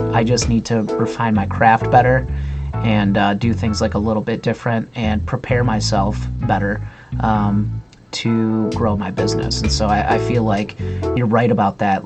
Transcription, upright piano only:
0.00 0.14 B3 medium
0.00 0.15 E4 medium
0.00 0.15 A4 medium
0.87 1.07 B3 medium
0.87 1.07 E4 medium
0.87 1.07 A4 loud
1.80 1.99 E4 medium
1.80 1.99 F#4 medium
1.80 2.00 A4 medium
2.72 2.91 E4 medium
2.72 2.92 F#4 medium
2.72 2.92 A4 loud
3.43 3.52 F#4 soft
3.43 3.52 A4 soft
3.65 3.84 E4 medium
3.65 3.84 F#4 medium
3.65 3.84 A4 loud
4.57 4.76 E4 medium
4.57 4.76 F#4 medium
4.57 4.77 A4 medium
4.82 4.91 F#4 soft
4.82 4.91 A4 soft
5.49 5.68 D#4 medium
5.49 5.68 E4 medium
5.49 5.68 G#4 medium
6.41 6.60 D#4 medium
6.41 6.60 E4 medium
6.41 6.61 G#4 medium
7.11 7.20 E4 soft
7.11 7.21 A4 soft
7.33 7.52 B3 medium
7.33 7.52 E4 medium
7.33 7.53 A4 loud
8.25 8.44 B3 medium
8.25 8.44 E4 medium
8.25 8.45 A4 medium
8.49 8.67 B3 medium
8.49 8.67 E4 medium
8.49 8.67 A4 medium
9.17 9.36 E4 medium
9.17 9.36 F#4 medium
9.17 9.37 A4 loud
10.09 10.28 E4 medium
10.09 10.29 F#4 medium
10.09 10.29 A4 loud
10.80 10.89 F#4 soft
10.80 10.89 A4 soft
11.02 11.17 E4 medium
11.02 11.17 F#4 medium
11.02 11.17 A4 loud

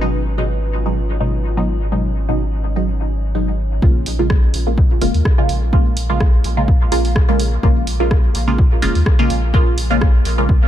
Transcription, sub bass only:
0.00 3.80 G#1 medium
4.54 4.97 A#1 medium
5.02 5.11 F1 medium
5.14 5.22 D#2 medium
5.49 6.39 A#1 medium
6.44 6.87 A#1 medium
6.92 7.58 A#1 medium
7.63 8.30 A#1 loud
8.35 8.77 A#1 medium
8.82 8.92 F1 medium
8.95 9.03 D#2 medium
9.30 10.20 A#1 medium
10.25 10.48 A#1 medium
10.49 10.58 C#2 medium

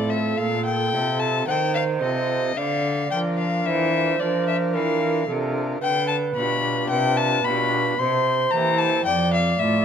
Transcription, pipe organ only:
0.00 0.34 A2 soft
0.00 0.34 C4 soft
0.00 0.89 F4 soft
0.00 0.89 A4 soft
0.39 0.89 A#2 soft
0.93 1.43 C3 medium
0.93 1.43 C4 soft
0.93 1.43 F4 soft
0.93 1.43 A4 soft
1.46 1.97 D#3 soft
2.01 2.52 C3 soft
2.01 2.52 C4 soft
2.01 2.52 F4 soft
2.01 2.52 A4 soft
2.57 3.07 D3 soft
3.11 3.61 F3 soft
3.11 4.16 D4 soft
3.11 4.16 F4 soft
3.11 4.16 A#4 soft
3.65 4.15 E3 soft
4.20 4.70 F3 medium
4.20 5.24 D4 soft
4.20 5.23 F4 soft
4.20 5.24 A#4 soft
4.75 5.24 E3 medium
5.29 5.78 C3 medium
5.29 5.78 D4 soft
5.29 5.78 F4 soft
5.29 5.78 A#4 soft
5.83 6.32 D3 soft
6.36 6.86 B2 medium
6.36 7.40 D4 soft
6.36 7.40 F4 soft
6.36 7.40 G4 soft
6.91 7.40 C3 medium
7.45 7.94 B2 medium
7.45 7.94 D4 soft
7.45 7.94 F4 soft
7.45 7.95 G4 soft
7.99 8.48 C3 medium
8.51 9.01 E3 medium
8.51 9.01 A#3 soft
8.51 9.01 E4 soft
8.51 9.01 G4 soft
9.05 9.55 F2 soft
9.60 9.84 A2 medium
9.60 9.84 A3 soft
9.60 9.84 F4 soft
9.60 9.84 A4 soft

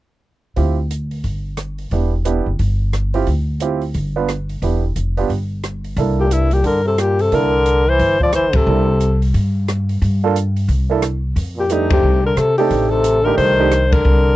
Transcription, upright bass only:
0.57 1.21 D2 medium
1.24 1.89 G1 medium
1.91 2.43 E1 medium
2.46 2.59 F#1 medium
2.59 3.24 G1 medium
3.27 3.91 D2 medium
3.94 4.59 G1 medium
4.62 4.94 E1 medium
4.96 5.27 F1 medium
5.29 5.94 G1 medium
5.97 6.61 C2 medium
6.64 7.28 G2 medium
7.32 7.96 C2 medium
7.99 8.50 G1 medium
8.53 8.66 B1 medium
8.67 9.31 C2 medium
9.34 9.98 G2 medium
10.02 10.66 G2 medium
10.68 11.33 C2 medium
11.36 12.00 F2 medium
12.03 12.34 C2 medium
12.37 12.69 C3 medium
12.70 13.35 A1 medium
13.37 14.02 C2 medium
14.05 14.35 C2 medium

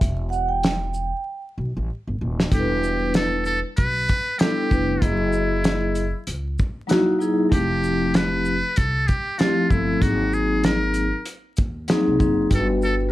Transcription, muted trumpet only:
2.54 3.11 G4 medium
3.16 3.44 A4 medium
3.46 3.60 A4 medium
3.77 4.41 B4 loud
4.39 5.03 G4 medium
5.02 6.27 E4 medium
7.53 8.17 G4 medium
8.16 8.79 B4 loud
8.77 9.09 A4 loud
9.07 9.40 G4 medium
9.39 9.72 F4 medium
9.70 10.03 E4 medium
10.02 10.35 F#4 medium
10.34 10.66 G#4 medium
10.65 11.27 A#4 medium
12.54 12.68 A4 medium
12.84 12.95 A4 medium

